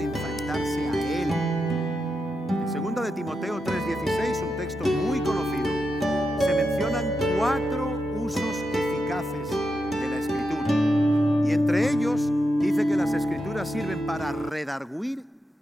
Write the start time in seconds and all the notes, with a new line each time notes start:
Already playing: D2 D3 G4
0.13 D3 B4
0.54 A4
0.93 G4
1.29 E3 B4
1.70 B3
2.49 G3
3.27 E4
3.66 D2 B4
4.07 A4
4.83 D3 F#4
5.25 G4
5.65 A4
6.00 D2 D5
6.40 C#5
6.80 B4
7.19 D3 A4
8.34 D2 B4
8.74 A4
9.49 D3 G4
9.92 A4
10.29 G4
10.65 A2 D4
11.82 D3
12.60 E4
12.99 D2
13.38 D3
13.80 E4
14.19 D3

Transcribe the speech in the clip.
enfrentarse a él en 2 de Timoteo 3:16, un texto muy conocido, se mencionan cuatro usos eficaces de la escritura. Y entre ellos dice que las escrituras sirven para redarguir